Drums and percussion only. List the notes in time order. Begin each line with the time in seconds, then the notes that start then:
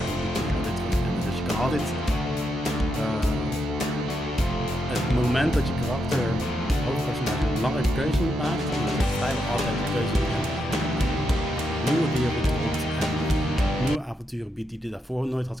0.07 closed hi-hat
0.35 snare, closed hi-hat
0.50 kick
0.64 closed hi-hat
0.92 kick, closed hi-hat
1.21 closed hi-hat
1.49 snare, closed hi-hat
1.79 closed hi-hat
2.07 kick, closed hi-hat
2.37 closed hi-hat
2.65 snare, closed hi-hat
2.80 kick
2.94 closed hi-hat
3.22 kick, closed hi-hat
3.52 closed hi-hat
3.80 snare, closed hi-hat
4.10 closed hi-hat
4.38 kick, closed hi-hat
4.67 closed hi-hat
4.95 snare, closed hi-hat
5.11 kick
5.24 closed hi-hat
5.53 kick, closed hi-hat
5.82 closed hi-hat
6.11 snare, closed hi-hat
6.39 closed hi-hat
6.70 kick, closed hi-hat
6.99 closed hi-hat
7.26 snare, closed hi-hat
7.42 kick
7.56 closed hi-hat
7.84 kick, closed hi-hat
8.13 kick, closed hi-hat
8.44 snare
8.58 snare
8.72 snare
8.87 snare
9.00 kick, crash
9.30 ride
9.58 snare, ride
9.87 ride
10.15 kick, ride
10.31 snare
10.44 ride
10.72 snare, ride
11.00 kick, ride
11.29 kick, ride
11.59 ride
11.87 snare, ride
12.04 snare
12.16 ride
12.44 kick, ride
12.60 snare
12.74 ride
13.01 snare, ride
13.18 snare
13.30 kick, ride
13.58 kick, ride
13.87 ride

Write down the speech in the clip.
En die kun je altijd terugvinden. Dus je kan altijd het moment dat je karakter, hoofdpersonage, een belangrijke keuze maakt, dan is dat vrijwel altijd een keuze die hem in een nieuwe wereld dropt en een nieuwe avonturen biedt die hij daarvoor nooit had